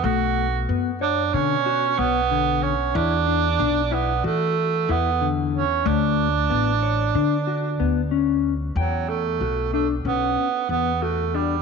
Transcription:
<<
  \new Staff \with { instrumentName = "Clean electric guitar" } { \time 9/8 \key e \dorian \tempo 4. = 62 a4 b8 cis''8 d8 fis'8 b8 d4 | e'8 d'8 d'8 e'8 fis'4 e'8 d4 | a4 b8 cis''8 d'8 fis'8 b8 cis'4 | g''4 fis'8 d'8 cis'4 b8 fis'8 d'8 | }
  \new Staff \with { instrumentName = "Tenor saxophone" } { \time 9/8 \key e \dorian fis'4 r8 d'8 cis'4 b4 cis'8 | d'4. b8 a4 b8 r8 cis'8 | d'2.~ d'8 r4 | fis8 a4 a8 b4 b8 a8 g8 | }
  \new Staff \with { instrumentName = "Upright bass" } { \clef bass \time 9/8 \key e \dorian b,,4 fis,4 b,4 b,,4. | e,4 b,,4 e4 e,4. | d,4 a,,4 d4 d,4. | e,4 b,,4 b,,8 r8 e,4. | }
>>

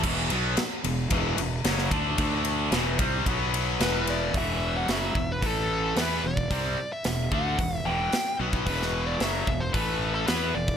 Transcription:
<<
  \new Staff \with { instrumentName = "Lead electric guitar" } { \time 4/4 \key e \minor \tempo 4 = 111 r1 | r2. b'8 d''8 | e''8. fis''16 e''8. b'16 a'4 b'8 d''8~ | d''8. e''8. fis''4 g''4 r8 |
b'8. d''16 e''8. c''16 b'8. a'16 b'8 d''8 | }
  \new Staff \with { instrumentName = "Distorted electric guitar" } { \clef bass \time 4/4 \key e \minor <e, b, e>8 <b, fis b>8 r8 <e, b,>8 <e, b, e>8 <e, b,>8 <fis, cis fis>8 <d a d'>8 | <d a d'>4 <e, b, e>8 <c g c'>8 <b, fis b>4 <e, b, e>4 | <e, b, e>4 <fis, cis fis>8 <e, b,>8 <a, e a>4 <e b e'>8 <e, b,>8 | <c g c'>8 r8 <e, b,>8 <d a d'>8 <e, b,>8 <e, b, e>8 r8 <b, fis b>8 |
<e, b, e>4 <fis, cis fis>8 <e, b,>8 <a, e a>4 <e b e'>8 <e, b,>8 | }
  \new Staff \with { instrumentName = "Overdriven electric guitar" } { \clef bass \time 4/4 \key e \minor <e, b, e>8 <b, fis b>8 r8 <e, b,>8 <e, b, e>8 <e, b,>8 <fis, cis fis>8 <d a d'>8 | <d a d'>4 <e, b, e>8 <c g c'>8 <b, fis b>4 <e, b, e>4 | <e, b, e>4 <fis, cis fis>8 <e, b,>8 <a, e a>4 <e b e'>8 <e, b,>8 | <c g c'>8 r8 <e, b,>8 <d a d'>8 <e, b,>8 <e, b, e>8 r8 <b, fis b>8 |
<e, b, e>4 <fis, cis fis>8 <e, b,>8 <a, e a>4 <e b e'>8 <e, b,>8 | }
  \new Staff \with { instrumentName = "Fingered electric bass" } { \clef bass \time 4/4 \key e \minor e,,8 b,,8 r8 e,,8 e,,8 e,,8 fis,,8 d,8 | d,4 e,,8 c,8 b,,4 e,,4 | e,,4 fis,,8 e,,8 a,,4 e,8 e,,8 | c,8 r8 e,,8 d,8 e,,8 e,,8 r8 b,,8 |
e,,4 fis,,8 e,,8 a,,4 e,8 e,,8 | }
  \new DrumStaff \with { instrumentName = "Drums" } \drummode { \time 4/4 <cymc bd>8 cymr8 <cymr sn>8 cymr8 <bd cymr>8 cymr8 <cymr sn>16 sn16 <bd cymr>8 | <bd cymr>8 cymr8 <cymr sn>8 <bd cymr>8 <bd cymr>8 cymr8 <cymr sn>8 cymr8 | <hho bd>4 <hho sn>8 bd8 <hho bd>4 <hho sn>8. bd16 | <hho bd>4 <hho sn>8 bd8 <hho bd>4 <hho sn>8. bd16 |
<hho bd>16 sn8. <hho sn>8 bd8 <hho bd>4 <hho sn>8. bd16 | }
>>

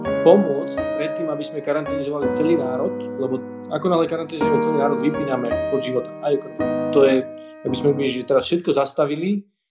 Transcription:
<<
  \new Staff \with { instrumentName = "Grand piano" } { \time 6/8 \key gis \minor \tempo 4. = 55 <cis' cis''>4 <dis' dis''>4. <cis' cis''>8 | <b b'>2~ <b b'>8 r8 | ais'4 <cis' cis''>8 <dis' dis''>4. | <dis' dis''>2~ <dis' dis''>8 r8 | }
  \new Staff \with { instrumentName = "Grand piano" } { \clef bass \time 6/8 \key gis \minor <cis e gis>2. | <gis, fis>2. | <dis g ais>2. | <gis, dis b>8 r4 <gis, dis b>8 r4 | }
>>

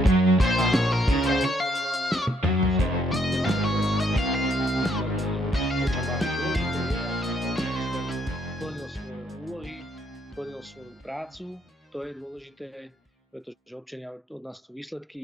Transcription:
<<
  \new Staff \with { instrumentName = "Lead electric guitar" } { \time 4/4 \key f \phrygian \tempo 4 = 88 r8 c''8 des''16 bes'8 c''16 des''16 f''4 r8. | r8 ees''8 f''16 des''8 ees''16 f''16 f''4 r8. | ees''16 f''16 aes''8 g''8 f''4 ees''8 des''16 c''8 aes''16~ | aes''4~ aes''16 r8. f''16 f''16 aes''8 g''8 f''8~ |
f''8 ees''8 des''16 c''8 f''4. r8. | }
  \new Staff \with { instrumentName = "Overdriven electric guitar" } { \clef bass \time 4/4 \key f \phrygian ges8 bes,8 bes,8 des8 r4. ges8 | f,8 f,8 aes,4 c4 aes,4 | des8 f,8 ees8 f,8 bes,4 c4 | f,8 f,8 aes,4 c4 aes,4 |
des8 f,8 ees8 f,8 bes,4 c4 | }
  \new Staff \with { instrumentName = "Picked electric bass" } { \clef bass \time 4/4 \key f \phrygian ges,8 bes,,8 bes,,8 des,8 r4. ges,8 | f,,8 f,,8 aes,,4 c,4 aes,,4 | des,8 f,,8 ees,8 f,,8 bes,,4 c,4 | f,,8 f,,8 aes,,4 c,4 aes,,4 |
des,8 f,,8 ees,8 f,,8 bes,,4 c,4 | }
  \new DrumStaff \with { instrumentName = "Drums" } \drummode { \time 4/4 <hh bd>8 <hh bd>16 <hh sn>16 <hh sn>8 <hh bd>16 hh16 hh8 hh16 hh16 sn16 tommh16 toml16 tomfh16 | <hh bd>8 hh16 <hh sn>16 <hh sn>8 hh16 hh16 <hh bd>8 hh16 hh16 <hh sn>8 hh8 | <hh bd>8 <hh bd>16 hh16 <hh sn>8 <hh bd>16 hh16 <hh bd>8 hh16 hh16 <hh sn>8 hh16 hh16 | <hh bd>8 hh16 hh16 <hh bd>8 hh16 hh16 <hh bd>8 hh16 hh16 <hh bd>8 hh8 |
<hh bd>8 <hh bd>16 hh16 hh8 <hh bd>16 hh16 <hh bd>8 hh16 hh16 <hh bd>8 hh16 hh16 | }
>>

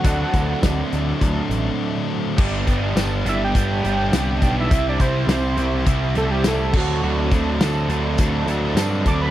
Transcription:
<<
  \new Staff \with { instrumentName = "Tonewheel organ" } { \time 4/4 \key g \major \tempo 4 = 103 <a' d'' fis'' c'''>1 | r1 | r1 | r1 | }
  \new Staff \with { instrumentName = "Analog synth lead" } { \time 4/4 \key g \major fis''4. r2 r8 | r4. e''16 g''2 e''16~ | e''16 d''16 c''8 c''4 r8 a'16 g'16 a'8 fis'8~ | fis'8 r2. d'''16 b''16 | }
  \new Staff \with { instrumentName = "Overdriven electric guitar" } { \time 4/4 \key g \major <fis c' d' a'>1 | <g b d' g'>8 <g b d' g'>8 <g b d' g'>8 <g b d' g'>8 <g b d' g'>8 <g b d' g'>8 <g b d' g'>8 <g b d' g'>8 | <g c' e' g'>8 <g c' e' g'>8 <g c' e' g'>8 <g c' e' g'>8 <g c' e' g'>8 <g c' e' g'>8 <g c' e' g'>8 <fis c' d' a'>8 | <fis c' d' a'>8 <fis c' d' a'>8 <fis c' d' a'>8 <fis c' d' a'>8 <fis c' d' a'>8 <fis c' d' a'>8 <fis c' d' a'>8 <fis c' d' a'>8 | }
  \new Staff \with { instrumentName = "Distorted electric guitar" } { \clef bass \time 4/4 \key g \major <d fis a d'>1 | <g, d g b d'>8 <g, d g b d'>8 <g, d g b d'>8 <g, d g b d'>8 <g, d g b d'>8 <g, d g b d'>8 <g, d g b d'>8 <g, d g b d'>8 | <c g c' e'>8 <c g c' e'>8 <c g c' e'>8 <c g c' e'>8 <c g c' e'>8 <c g c' e'>8 <c g c' e'>8 <d fis a d'>8 | <d fis a d'>8 <d fis a d'>8 <d fis a d'>8 <d fis a d'>8 <d fis a d'>8 <d fis a d'>8 <d fis a d'>8 <d fis a d'>8 | }
  \new Staff \with { instrumentName = "Picked electric bass" } { \clef bass \time 4/4 \key g \major d,8 d,8 d,8 d,8 d,8 a,,8 r4 | g,,8 g,,8 g,,8 g,,8 g,,8 g,,8 c,8 b,,8 | c,8 c,8 c,8 c,8 c,8 c,8 c,8 d,8 | d,8 d,8 d,8 d,8 d,8 d,8 g,8 d,8 | }
  \new DrumStaff \with { instrumentName = "Drums" } \drummode { \time 4/4 <hh bd>8 <hh bd>8 <hh bd sn tamb>8 hh8 <hh bd>8 hh8 r4 | <cymc bd>8 <hh bd>8 <hh sn tamb>8 hh8 <hh bd>8 hh8 <hh sn tamb>8 <hh bd>8 | <hh bd>8 <hh bd>8 <hh sn tamb>8 hh8 <hh bd>8 hh8 <hh sn tamb>8 <cymc bd>8 | r8 <hh bd>8 <hh sn tamb>8 hh8 <hh bd>8 hh8 <hh sn tamb>8 <hh bd>8 | }
>>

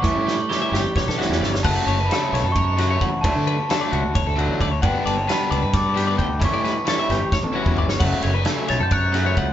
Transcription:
<<
  \new Staff \with { instrumentName = "Glockenspiel" } { \time 7/8 \key fis \phrygian \tempo 4 = 132 cis'''2. r8 | a''8 a''8 b''4 cis'''4. | a''4 a''2 r8 | g''8 a''8 b''4 d'''4. |
cis'''4 cis'''2 r8 | r4. a'''16 g'''16 fis'''4. | }
  \new Staff \with { instrumentName = "Clean electric guitar" } { \time 7/8 \key fis \phrygian e''16 d''16 b'8 a'16 e''16 g'8 cis''16 a'16 fis'8 d''16 cis''16 | fis''8 cis''16 b'16 a'8 cis''16 a'16 cis''8 fis'16 cis''16 fis''8 | e''16 d''16 b'8 a'16 d''16 fis'8 cis''16 a'16 fis'8 d''16 cis''16 | fis''8 d''16 cis''16 b'8 d''16 b'16 d''8 g'16 d''16 g''8 |
e''16 d''16 b'8 a'16 e''16 g'8 cis''16 a'16 fis'8 d''16 cis''16 | fis''8 cis''16 b'16 a'8 cis''16 a'16 cis''8 fis'16 cis''16 fis''8 | }
  \new Staff \with { instrumentName = "Overdriven electric guitar" } { \clef bass \time 7/8 \key fis \phrygian <e g cis' e'>8 r8 <e g cis' e'>8 r4 <e g cis' e'>8 r8 | <cis fis a cis'>8 r8 <cis fis a cis'>8 r4 <cis fis a cis'>8 r8 | <d fis a d'>8 r8 <d fis a d'>8 r4 <d fis a d'>8 r8 | <d g b d'>8 r8 <d g b d'>8 r4 <d g b d'>8 r8 |
<e g cis' e'>8 r8 <e g cis' e'>8 r4 <e g cis' e'>8 r8 | <cis fis a cis'>8 r8 <cis fis a cis'>8 r4 <cis fis a cis'>8 r8 | }
  \new Staff \with { instrumentName = "Clean electric guitar" } { \clef bass \time 7/8 \key fis \phrygian << { r8 g8 g'8 g2 | r2. r8 | r2. r8 | r2. r8 |
r2. r8 | r2. r8 | } \\ { a,2 b,8 a,8 g,8 | r2. r8 | r2. r8 | r2. r8 |
r2. r8 | r2. r8 | } >> }
  \new Staff \with { instrumentName = "Fingered electric bass" } { \clef bass \time 7/8 \key fis \phrygian a,,16 a,8 r8. g,,16 a,,8 a,,8 e,16 g,,8 | fis,,16 r16 fis,,8 r8 b,,16 fis,4~ fis,16 a,,8 | d,16 d8 r8. cis,16 d,8 d,8 a,,16 d,8 | g,,16 r16 g,,8 r8 cis,16 g,4~ g,16 d,8 |
a,,16 a,8 r8. g,,16 a,,8 a,,8 e,16 g,,8 | fis,,16 r16 fis,,8 r8 b,,16 fis,4~ fis,16 cis,8 | }
  \new DrumStaff \with { instrumentName = "Drums" } \drummode { \time 7/8 <hh bd>8 sn8 sn8 sn8 <bd sn>16 sn16 sn16 sn16 sn16 sn16 | <cymc bd>8 cymr8 <cymr sn>8 <cymr sn>8 <bd cymr>8 <cymr sn>8 <bd cymr>8 | <bd cymr>8 cymr8 <cymr sn>8 cymr8 <bd cymr>8 cymr8 <bd cymr>8 | <bd cymr>8 cymr8 <cymr sn>8 cymr8 <bd cymr sn>8 <cymr sn>8 <bd cymr>8 |
<bd cymr>8 <cymr sn>8 <cymr sn>8 <cymr sn>8 <bd sn>16 tommh8 bd16 tomfh16 sn16 | <cymc bd>8 cymr8 <cymr sn>8 <cymr sn>8 <bd cymr>8 <cymr sn>8 <bd cymr>8 | }
>>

